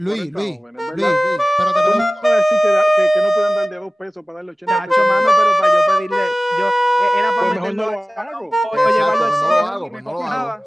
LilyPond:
\new Staff \with { instrumentName = "Bandoneon" } { \time 4/4 \key ees \major \tempo 4 = 124 r4. bes'8 c''8. d''8. ees''8 | f''8 ees''2. r8 | r4. bes'8 c''8. d''8. ees''8 | d''8 b'2. r8 |
r4. bes'8 c''8. d''8. ees''8 | }